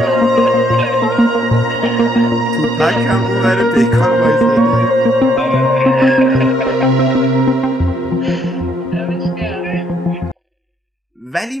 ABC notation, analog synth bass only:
X:1
M:4/4
L:1/16
Q:1/4=93
K:Bbm
V:1 name="Analog synth bass"
z B, B, B, B,, z B, B, B, B,, z B, B, B, B,, z | B, B, B, B,, z B, B, B, B,, z B, B, B, B,, z B, | C C C, z C C C C, z C C C C, z C C | [K:Fm] F,, z F, F, F, F,, z F, F, F, F,, z F, F, F, F,, |]